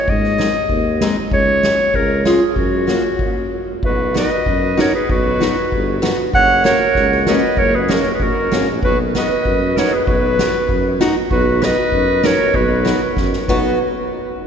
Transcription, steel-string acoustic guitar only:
0.38 G#3 C4 D#4
1.01 G#3 C4 D#4
1.63 G#3 C#4 F#4
2.25 G#3 C#4 F4
2.87 A#3 C#4 F#4
4.14 B3 D#4 F#4
4.77 B3 D#4 F#4
5.41 B3 D#4 F#4
6.02 B3 D#4 F#4
6.64 A#3 C#4 F#4
7.27 A#3 C#4 F#4
7.88 A#3 C#4 F#4
8.52 A#3 C#4 F#4
9.15 B3 D#4 F#4
9.78 B3 D#4 F#4
10.39 B3 D#4 F#4
11.01 B3 D#4 F#4
11.62 B3 D#4 F#4
12.23 B3 D#4 F#4
12.85 B3 D#4 F#4
13.49 B3 D#4 F#4

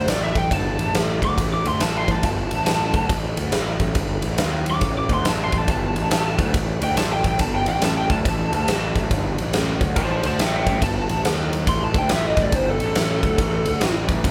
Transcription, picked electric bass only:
0.07 A1
0.35 A1
0.51 G1
0.79 A1
0.94 A1
1.23 D2
1.38 A1
1.65 D2
1.81 A1
2.08 A1
2.24 G1
2.52 A1
2.68 A1
2.94 D2
3.09 A1
3.37 D2
3.52 A1
3.80 A1
3.95 G1
4.23 A1
4.39 D#2
4.81 A1
5.10 D2
5.25 A1
5.53 A1
5.68 G1
5.95 A1
6.12 A1
6.38 D2
6.54 A1
6.81 D2
6.96 A1
7.24 A1
7.40 G1
7.67 A1
7.81 A1
8.10 D2
8.26 A1
8.52 D2
8.67 A1
8.95 A1
9.11 G1
9.39 A1
9.54 A1
9.81 D2
9.97 A1
10.24 D2
10.40 A1
10.66 A1
10.82 G1
11.10 A1
11.25 D#2
11.67 A1
11.95 D2
12.11 A1
12.37 A1
12.53 G1
12.81 A1
12.96 A1
13.23 D2
13.38 A1
13.66 D2
13.82 A1
14.09 A1
14.24 G1

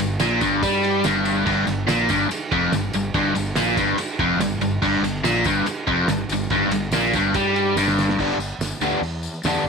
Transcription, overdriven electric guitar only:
0.00 G2
0.20 A#2
0.41 G2
0.63 G3
1.05 G2
1.46 G2
1.67 G2
1.87 A#2
2.10 G2
2.29 muted overdriven electric guitar stroke
2.52 F2
2.74 G2
2.95 G2
3.15 G2
3.35 G2
3.56 A#2
3.77 G2
3.99 muted overdriven electric guitar stroke
4.20 F2
4.41 G2
4.62 G2
4.82 G2
5.04 G2
5.24 A#2
5.46 G2
5.67 muted overdriven electric guitar stroke
5.87 F2
6.09 G2
6.32 G2
6.51 G2
6.72 G2
6.93 A#2
7.15 G2
7.36 G3
7.77 G2
8.19 G2 D3 G3 B3 D4
8.82 G2 D3 G3 B3 D4
9.45 G2 D3 G3 B3 D4

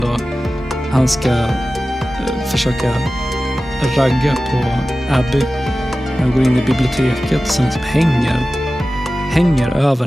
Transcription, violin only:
Already playing: A5
1.24 G5
2.54 A#5
3.06 C6
3.59 A#5
4.11 A5
4.63 G5
4.88 D#5
5.40 G5
6.71 F5
6.97 D#5
7.23 F5
7.49 G5
7.75 A5
8.80 B5

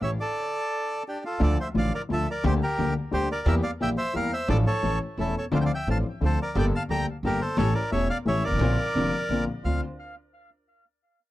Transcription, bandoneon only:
0.02 C#5 E5
0.20 A4 D5
1.08 D4 G4
1.25 F4 A4
1.42 A4 D5
1.60 C5 E5
1.77 D5 F5
1.95 A#4 D5
2.13 A4 E5
2.31 A#4 D5
2.46 G4 C5
2.63 G4 A#4
3.14 G4 C5
3.32 A#4 D5
3.47 A#4 E5
3.63 D5 F5
3.82 E5 G5
3.98 C5 E5
4.16 A#4 F5
4.33 C5 E5
4.50 A4 D5
4.67 A4 C#5
5.20 E4 A4
5.38 A4 C#5
5.55 D5 F5
5.61 G5
5.66 D5 F5
5.75 E5 G5
5.91 F5 A5
6.25 A4 C5
6.42 A#4 D5
6.58 D5 G5
6.75 F5 A5
6.90 G5 A#5
7.26 G4 A#4
7.41 A4 C5
7.58 A4 C#5
7.74 A#4 D5
7.92 C#5 E5
8.10 D5 F5
8.28 C#5 E5
8.44 A#4 D5
9.65 F5

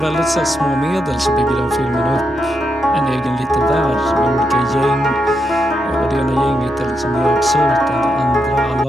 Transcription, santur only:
Already playing: C#4 D#4
0.14 E4
0.36 D#4
0.59 C#4
1.25 G#4
1.47 A#4
1.71 G#4
1.93 E4
2.15 D#4
2.38 E4
2.61 D#4
2.83 C#4
3.50 G#4
3.61 E4
3.72 D#4
3.84 C#4
3.94 D#4
4.05 E4
4.16 G#4
4.26 A#4
4.38 G#4
4.51 C#5
4.82 G#4
5.04 A#4
5.27 G#4
5.49 E4
5.70 D#4
5.93 E4
6.15 D#4
6.36 C#4
7.02 D#4
7.14 E4
7.24 G#4
7.36 A#4
7.46 G#4
7.58 E4
7.69 D#4
7.80 C#4
7.92 E4
8.02 C#4
8.34 G#4
8.57 A#4
8.79 G#4

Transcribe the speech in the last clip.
väldigt så små medel så bygger den filmen upp en egen liten värld med olika gäng. Eh, Och det ena gänget är liksom mer absurt än det andra. Alla